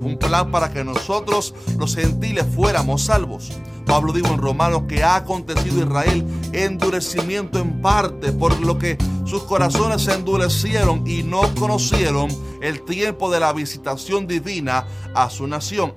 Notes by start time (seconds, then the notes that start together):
Already playing: B2
0.21 C#2, kick, cross-stick, closed hi-hat
0.58 closed hi-hat
0.93 cross-stick, closed hi-hat
1.30 cross-stick, closed hi-hat
1.67 A#1, closed hi-hat
2.03 B1, kick, closed hi-hat
2.40 B1, closed hi-hat
2.63 kick, cross-stick
2.77 C#2, closed hi-hat
3.13 A#1, kick, closed hi-hat
3.50 D#2, closed hi-hat
3.87 C#2, cross-stick, closed hi-hat
4.23 B1, cross-stick, closed hi-hat
4.60 C#2, closed hi-hat
4.96 kick, closed hi-hat
5.33 closed hi-hat
5.56 C#2, kick, cross-stick
5.70 C#3, closed hi-hat
6.06 E2, kick, cross-stick, closed hi-hat
6.43 closed hi-hat
6.79 cross-stick, closed hi-hat
7.17 cross-stick, closed hi-hat
7.53 B1, closed hi-hat
7.90 C#2, kick, closed hi-hat
8.27 C#2, closed hi-hat
8.49 kick, cross-stick
8.63 C#2, closed hi-hat
9.00 F#2, kick, closed hi-hat
9.37 closed hi-hat
9.58 C#3
9.72 D#2, cross-stick, closed hi-hat
9.96 C#2
10.09 cross-stick, closed hi-hat
10.32 B1
10.46 G#1, closed hi-hat
10.69 A#1
10.82 B1, kick, closed hi-hat
11.19 closed hi-hat
11.42 C#2, kick, cross-stick
11.56 B2, closed hi-hat
11.92 C#2, kick, cross-stick, closed hi-hat
12.29 closed hi-hat